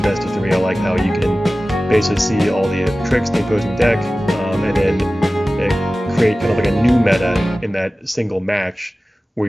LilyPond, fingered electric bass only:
\new Staff \with { instrumentName = "Fingered electric bass" } { \clef bass \time 4/4 \key bes \minor \tempo 4 = 127 bes,,8 r16 bes,,8 r16 bes,,8 f,8 aes,,8 bes,,8 ges,,8 | ges,,8 r16 ges,,8 r16 ges,,8 des,8 ges,,8 bes,,8 bes,,8 | aes,,8 r16 aes,,8 r16 aes,,8 ees,8 f,8 ges,8 des,8 | ges,,8 r16 ges,,8 r16 ges,,8 des,8 ges,,8 bes,,8 bes,,8 |
r1 | }